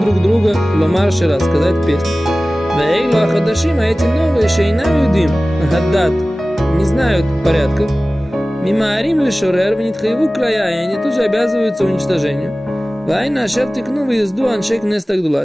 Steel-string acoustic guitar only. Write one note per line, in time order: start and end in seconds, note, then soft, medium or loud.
0.00 1.39 F#3 medium
0.00 0.52 A#3 medium
0.00 0.54 C#4 medium
0.00 0.54 G#4 medium
0.54 0.95 A#3 medium
0.54 1.49 C#4 medium
0.54 1.49 G#4 soft
0.96 1.48 A#3 medium
1.40 4.85 E3 medium
1.83 2.04 B3 medium
2.04 2.25 C#4 soft
2.26 3.10 B3 medium
2.26 3.98 C#4 medium
2.26 3.99 G#4 medium
3.12 3.97 B3 medium
3.98 4.40 B3 medium
3.98 4.94 C#4 medium
3.98 4.94 G#4 medium
4.41 4.84 B3 medium
4.84 5.70 A#3 medium
5.28 5.70 D#4 medium
5.71 6.67 A#3 medium
5.71 6.67 D#4 medium
5.71 6.67 F#4 medium
6.58 8.41 E3 medium
7.45 7.87 G#3 soft
7.45 8.41 C#4 soft
7.45 8.42 G#4 medium
7.88 8.41 G#3 medium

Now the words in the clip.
друг друга, ломар шира, сказать песню. Вейлу ахадашим, а эти новые, шейнам юдим, гаддат, не знают порядков. Мимо арим лишорер, в нитхаеву края, и они тут же обязываются уничтожению. Вайна ашер тикну в езду аншек нестагдула.